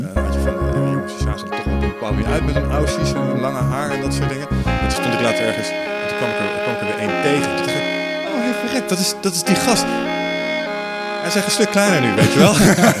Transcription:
0.16 0.50 C#2 medium
0.16 0.35 G#3 medium
0.16 0.35 D#4 medium
0.16 0.36 F4 medium
0.16 0.36 C#5 medium
0.45 1.23 G#3 medium
0.45 1.23 D#4 medium
0.45 1.24 F4 medium
0.45 1.24 C#5 medium
0.61 0.72 C#2 medium
0.76 0.98 C#3 loud
1.21 1.32 C#2 medium
1.51 1.61 D#4 medium
1.51 1.61 F4 medium
1.51 1.61 G#4 loud
1.66 1.89 C#2 medium
1.81 1.91 D#4 medium
1.81 1.91 F4 medium
1.81 1.91 G#4 medium
2.11 2.22 C2 medium
2.26 2.37 A#1 medium
2.26 2.45 D#4 medium
2.26 2.45 F4 medium
2.26 2.45 G#4 medium
2.41 2.52 C2 medium
2.55 2.90 C#2 loud
2.55 2.75 G#3 medium
2.55 2.75 D#4 medium
2.55 2.75 F4 medium
2.55 2.76 C#5 medium
2.86 3.64 G#3 medium
2.86 3.64 D#4 medium
2.86 3.64 F4 medium
2.86 3.64 C#5 medium
3.01 3.12 C#2 medium
3.16 3.38 C#3 medium
3.61 3.72 C#2 medium
3.91 4.01 D#4 medium
3.91 4.01 F4 medium
3.91 4.01 G#4 medium
4.06 4.28 C#2 medium
4.21 4.31 D#4 medium
4.21 4.31 F4 medium
4.21 4.31 G#4 medium
4.51 4.62 C2 medium
4.66 4.77 A#1 medium
4.66 4.98 C4 medium
4.66 4.85 D#4 medium
4.66 4.85 F4 medium
4.66 4.85 G#4 medium
4.81 4.92 C2 medium
4.95 5.73 F3 medium
4.95 5.73 C#4 medium
4.95 5.26 C#4 loud
4.95 5.74 D#4 medium
4.95 5.74 G#4 medium
5.27 5.89 D#4 loud
5.87 7.07 G#3 medium
7.05 7.25 F3 medium
7.05 7.39 C4 medium
7.05 7.25 C#4 medium
7.05 7.26 D#4 medium
7.05 7.26 G#4 medium
7.36 8.14 F3 medium
7.36 8.14 C#4 medium
7.36 7.67 C#4 loud
7.36 8.14 D#4 medium
7.36 8.14 G#4 medium
7.67 8.23 D#4 loud
8.27 9.15 G#3 medium
9.46 9.65 F3 medium
9.46 9.77 C4 medium
9.46 9.66 C#4 medium
9.46 9.66 D#4 medium
9.46 9.66 G#4 medium
9.76 10.54 F3 medium
9.76 10.54 A#3 medium
9.76 10.07 C#4 loud
9.76 10.54 C#4 medium
9.76 10.54 G#4 medium
10.06 10.68 D#4 loud
10.66 11.89 G#3 medium
11.85 12.05 F3 medium
11.85 12.05 A#3 medium
11.85 12.16 C4 medium
11.85 12.05 C#4 medium
11.85 12.06 G#4 medium
12.16 12.42 F3 medium
12.16 12.42 A#3 medium
12.16 12.42 C#4 loud
12.16 12.42 C#4 medium
12.16 12.42 G#4 medium

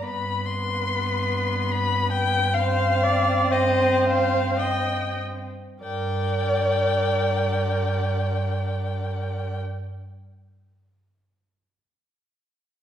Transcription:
0.04 5.46 G2 medium
0.04 2.52 B3 medium
0.04 2.52 B4 medium
0.04 0.48 B5 loud
0.46 1.73 C6 loud
1.71 2.12 B5 loud
2.12 2.56 G5 loud
2.54 5.46 C4 loud
2.54 3.05 C5 loud
2.54 3.53 F5 loud
3.03 3.53 D5 loud
3.51 4.59 C5 loud
3.51 4.07 D#5 loud
4.05 4.61 F5 loud
4.59 5.20 D#5 medium
4.59 5.21 G5 loud
5.81 9.56 G2 medium
5.81 9.56 A#4 medium
5.81 9.54 D5 medium
5.81 9.57 G5 loud

